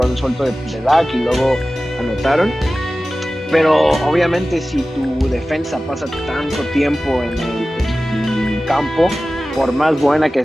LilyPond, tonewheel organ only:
\new Staff \with { instrumentName = "Tonewheel organ" } { \time 12/8 \key b \minor \tempo 4. = 46 <b d' fis' b'>1. | <b e' g' b'>1. | }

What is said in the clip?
balón suelto de, de Dak y luego anotaron pero obviamente si tu defensa pasa tanto tiempo en el, en el campo, por más buena que